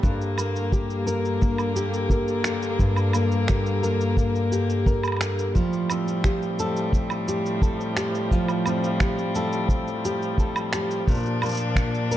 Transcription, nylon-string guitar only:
0, 0, Header, 1, 2, 480
1, 0, Start_track
1, 0, Key_signature, -1, "major"
1, 0, Tempo, 689655
1, 26, Time_signature, 4, 2, 24, 8
1, 8468, End_track
2, 0, Start_track
2, 0, Title_t, "Nylon-string guitar"
2, 0, Program_c, 0, 24
2, 0, Note_on_c, 0, 60, 58
2, 0, Note_on_c, 0, 67, 55
2, 0, Note_on_c, 0, 69, 58
2, 20, Note_on_c, 0, 43, 74
2, 73, Note_off_c, 0, 69, 0
2, 74, Note_off_c, 0, 60, 0
2, 262, Note_on_c, 0, 58, 56
2, 501, Note_off_c, 0, 67, 0
2, 504, Note_on_c, 0, 67, 60
2, 741, Note_on_c, 0, 70, 61
2, 973, Note_off_c, 0, 58, 0
2, 981, Note_on_c, 0, 58, 57
2, 1221, Note_off_c, 0, 67, 0
2, 1224, Note_on_c, 0, 67, 60
2, 1458, Note_off_c, 0, 70, 0
2, 1466, Note_on_c, 0, 70, 61
2, 1699, Note_off_c, 0, 67, 0
2, 1702, Note_on_c, 0, 67, 57
2, 1936, Note_off_c, 0, 43, 0
2, 1944, Note_on_c, 0, 43, 75
2, 2176, Note_off_c, 0, 58, 0
2, 2184, Note_on_c, 0, 58, 57
2, 2424, Note_off_c, 0, 67, 0
2, 2426, Note_on_c, 0, 67, 57
2, 2657, Note_off_c, 0, 70, 0
2, 2665, Note_on_c, 0, 70, 65
2, 2895, Note_off_c, 0, 58, 0
2, 2904, Note_on_c, 0, 58, 59
2, 3142, Note_off_c, 0, 67, 0
2, 3145, Note_on_c, 0, 67, 60
2, 3378, Note_off_c, 0, 70, 0
2, 3387, Note_on_c, 0, 70, 55
2, 3619, Note_off_c, 0, 67, 0
2, 3862, Note_on_c, 0, 53, 78
2, 3865, Note_off_c, 0, 43, 0
2, 3913, Note_off_c, 0, 58, 0
2, 3914, Note_off_c, 0, 70, 0
2, 4104, Note_on_c, 0, 60, 57
2, 4345, Note_on_c, 0, 67, 60
2, 4591, Note_on_c, 0, 69, 64
2, 4817, Note_off_c, 0, 60, 0
2, 4826, Note_on_c, 0, 60, 51
2, 5058, Note_off_c, 0, 67, 0
2, 5066, Note_on_c, 0, 67, 56
2, 5295, Note_off_c, 0, 69, 0
2, 5304, Note_on_c, 0, 69, 61
2, 5539, Note_off_c, 0, 67, 0
2, 5548, Note_on_c, 0, 67, 59
2, 5787, Note_off_c, 0, 53, 0
2, 5789, Note_on_c, 0, 53, 82
2, 6022, Note_off_c, 0, 60, 0
2, 6031, Note_on_c, 0, 60, 60
2, 6263, Note_off_c, 0, 67, 0
2, 6271, Note_on_c, 0, 67, 59
2, 6505, Note_off_c, 0, 69, 0
2, 6513, Note_on_c, 0, 69, 62
2, 6745, Note_off_c, 0, 60, 0
2, 6753, Note_on_c, 0, 60, 58
2, 6987, Note_off_c, 0, 67, 0
2, 6995, Note_on_c, 0, 67, 59
2, 7229, Note_off_c, 0, 69, 0
2, 7237, Note_on_c, 0, 69, 58
2, 7466, Note_off_c, 0, 67, 0
2, 7475, Note_on_c, 0, 67, 59
2, 7714, Note_on_c, 0, 46, 78
2, 7758, Note_off_c, 0, 60, 0
2, 7758, Note_off_c, 0, 67, 0
2, 7760, Note_off_c, 0, 69, 0
2, 7954, Note_on_c, 0, 58, 58
2, 8188, Note_on_c, 0, 62, 61
2, 8225, Note_off_c, 0, 53, 0
2, 8431, Note_on_c, 0, 70, 63
2, 8468, Note_off_c, 0, 46, 0
2, 8468, Note_off_c, 0, 58, 0
2, 8468, Note_off_c, 0, 62, 0
2, 8468, Note_off_c, 0, 70, 0
2, 8468, End_track
0, 0, End_of_file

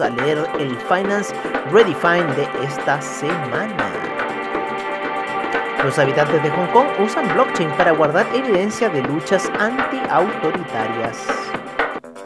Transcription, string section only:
0, 0, Header, 1, 2, 480
1, 0, Start_track
1, 0, Tempo, 500000
1, 43, Time_signature, 4, 2, 24, 8
1, 11505, End_track
2, 0, Start_track
2, 0, Title_t, "String section"
2, 0, Program_c, 0, 48
2, 39, Note_on_c, 0, 53, 70
2, 39, Note_on_c, 0, 67, 75
2, 40, Note_on_c, 0, 55, 62
2, 40, Note_on_c, 0, 57, 63
2, 40, Note_on_c, 0, 60, 62
2, 3843, Note_off_c, 0, 57, 0
2, 3844, Note_off_c, 0, 60, 0
2, 3883, Note_on_c, 0, 58, 65
2, 3884, Note_on_c, 0, 62, 64
2, 7685, Note_off_c, 0, 58, 0
2, 7685, Note_off_c, 0, 62, 0
2, 7724, Note_on_c, 0, 57, 64
2, 7724, Note_on_c, 0, 60, 64
2, 11505, Note_off_c, 0, 53, 0
2, 11505, Note_off_c, 0, 55, 0
2, 11505, Note_off_c, 0, 57, 0
2, 11505, Note_off_c, 0, 60, 0
2, 11505, Note_off_c, 0, 67, 0
2, 11505, End_track
0, 0, End_of_file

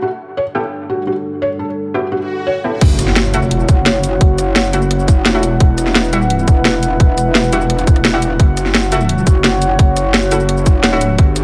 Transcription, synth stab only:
0, 0, Header, 1, 2, 480
1, 0, Start_track
1, 0, Tempo, 348837
1, 33, Time_signature, 4, 2, 24, 8
1, 15740, End_track
2, 0, Start_track
2, 0, Title_t, "Synth stab"
2, 0, Program_c, 0, 62
2, 753, Note_on_c, 0, 59, 85
2, 753, Note_on_c, 0, 67, 94
2, 754, Note_on_c, 0, 64, 80
2, 820, Note_off_c, 0, 59, 0
2, 820, Note_off_c, 0, 64, 0
2, 820, Note_off_c, 0, 67, 0
2, 2672, Note_on_c, 0, 64, 69
2, 2673, Note_on_c, 0, 59, 73
2, 2673, Note_on_c, 0, 67, 82
2, 2739, Note_off_c, 0, 64, 0
2, 2740, Note_off_c, 0, 59, 0
2, 2740, Note_off_c, 0, 67, 0
2, 3634, Note_on_c, 0, 59, 76
2, 3634, Note_on_c, 0, 64, 71
2, 3634, Note_on_c, 0, 67, 84
2, 3740, Note_off_c, 0, 59, 0
2, 3740, Note_off_c, 0, 64, 0
2, 3740, Note_off_c, 0, 67, 0
2, 4593, Note_on_c, 0, 57, 86
2, 4593, Note_on_c, 0, 64, 81
2, 4593, Note_on_c, 0, 66, 98
2, 4660, Note_off_c, 0, 57, 0
2, 4660, Note_off_c, 0, 64, 0
2, 4660, Note_off_c, 0, 66, 0
2, 6513, Note_on_c, 0, 57, 78
2, 6513, Note_on_c, 0, 64, 70
2, 6513, Note_on_c, 0, 66, 85
2, 6579, Note_off_c, 0, 64, 0
2, 6580, Note_off_c, 0, 57, 0
2, 6580, Note_off_c, 0, 66, 0
2, 7352, Note_on_c, 0, 57, 89
2, 7353, Note_on_c, 0, 64, 82
2, 7353, Note_on_c, 0, 66, 101
2, 7460, Note_off_c, 0, 57, 0
2, 7460, Note_off_c, 0, 64, 0
2, 7460, Note_off_c, 0, 66, 0
2, 8431, Note_on_c, 0, 55, 88
2, 8431, Note_on_c, 0, 64, 83
2, 8431, Note_on_c, 0, 66, 96
2, 8499, Note_off_c, 0, 55, 0
2, 8499, Note_off_c, 0, 64, 0
2, 8499, Note_off_c, 0, 66, 0
2, 10354, Note_on_c, 0, 55, 73
2, 10354, Note_on_c, 0, 64, 71
2, 10354, Note_on_c, 0, 66, 85
2, 10420, Note_off_c, 0, 55, 0
2, 10420, Note_off_c, 0, 64, 0
2, 10420, Note_off_c, 0, 66, 0
2, 11193, Note_on_c, 0, 55, 90
2, 11194, Note_on_c, 0, 64, 85
2, 11194, Note_on_c, 0, 66, 102
2, 11300, Note_off_c, 0, 55, 0
2, 11300, Note_off_c, 0, 64, 0
2, 11300, Note_off_c, 0, 66, 0
2, 12272, Note_on_c, 0, 57, 87
2, 12272, Note_on_c, 0, 64, 82
2, 12272, Note_on_c, 0, 66, 97
2, 12339, Note_off_c, 0, 57, 0
2, 12339, Note_off_c, 0, 64, 0
2, 12339, Note_off_c, 0, 66, 0
2, 14192, Note_on_c, 0, 57, 74
2, 14192, Note_on_c, 0, 64, 69
2, 14192, Note_on_c, 0, 66, 86
2, 14259, Note_off_c, 0, 57, 0
2, 14259, Note_off_c, 0, 64, 0
2, 14259, Note_off_c, 0, 66, 0
2, 15032, Note_on_c, 0, 57, 88
2, 15032, Note_on_c, 0, 64, 83
2, 15033, Note_on_c, 0, 66, 100
2, 15139, Note_off_c, 0, 57, 0
2, 15139, Note_off_c, 0, 64, 0
2, 15140, Note_off_c, 0, 66, 0
2, 15740, End_track
0, 0, End_of_file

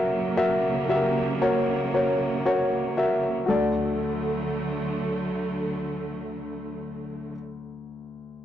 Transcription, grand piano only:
0, 0, Header, 1, 2, 480
1, 0, Start_track
1, 0, Key_signature, 2, "major"
1, 0, Tempo, 517241
1, 1306, Time_signature, 4, 2, 24, 8
1, 7841, End_track
2, 0, Start_track
2, 0, Title_t, "Grand piano"
2, 0, Program_c, 0, 0
2, 0, Control_c, 0, 64, 127
2, 0, Note_on_c, 0, 66, 57
2, 0, Note_on_c, 0, 70, 57
2, 0, Note_on_c, 0, 73, 69
2, 0, Note_on_c, 0, 76, 68
2, 301, Note_off_c, 0, 76, 0
2, 302, Note_off_c, 0, 66, 0
2, 303, Note_off_c, 0, 70, 0
2, 344, Note_on_c, 0, 70, 62
2, 346, Note_on_c, 0, 66, 67
2, 347, Note_on_c, 0, 76, 75
2, 775, Note_off_c, 0, 70, 0
2, 776, Note_off_c, 0, 66, 0
2, 776, Note_off_c, 0, 76, 0
2, 824, Note_on_c, 0, 66, 60
2, 827, Note_on_c, 0, 67, 46
2, 831, Note_on_c, 0, 76, 67
2, 884, Note_off_c, 0, 67, 0
2, 889, Note_on_c, 0, 70, 59
2, 1255, Note_off_c, 0, 66, 0
2, 1258, Note_off_c, 0, 76, 0
2, 1288, Note_off_c, 0, 70, 0
2, 1314, Note_off_c, 0, 73, 0
2, 1314, Note_on_c, 0, 66, 62
2, 1314, Note_on_c, 0, 73, 67
2, 1318, Note_on_c, 0, 70, 61
2, 1740, Note_off_c, 0, 66, 0
2, 1740, Note_off_c, 0, 73, 0
2, 1742, Note_off_c, 0, 70, 0
2, 1797, Note_on_c, 0, 70, 47
2, 1799, Note_on_c, 0, 66, 55
2, 1804, Note_on_c, 0, 73, 66
2, 2221, Note_off_c, 0, 70, 0
2, 2223, Note_off_c, 0, 66, 0
2, 2225, Note_off_c, 0, 73, 0
2, 2277, Note_on_c, 0, 70, 52
2, 2279, Note_on_c, 0, 66, 61
2, 2283, Note_on_c, 0, 73, 69
2, 2702, Note_off_c, 0, 70, 0
2, 2703, Note_off_c, 0, 66, 0
2, 2705, Note_off_c, 0, 73, 0
2, 2757, Note_on_c, 0, 66, 57
2, 2759, Note_on_c, 0, 70, 53
2, 2762, Note_on_c, 0, 76, 61
2, 3182, Note_off_c, 0, 66, 0
2, 3182, Note_off_c, 0, 70, 0
2, 3184, Note_off_c, 0, 76, 0
2, 3210, Note_on_c, 0, 66, 58
2, 3232, Note_on_c, 0, 38, 57
2, 3233, Note_on_c, 0, 69, 52
2, 3239, Control_c, 0, 64, 0
2, 3249, Note_on_c, 0, 74, 65
2, 3421, Control_c, 0, 64, 127
2, 6771, Note_off_c, 0, 66, 0
2, 6793, Note_off_c, 0, 38, 0
2, 6794, Note_off_c, 0, 69, 0
2, 6810, Note_off_c, 0, 74, 0
2, 7841, End_track
0, 0, End_of_file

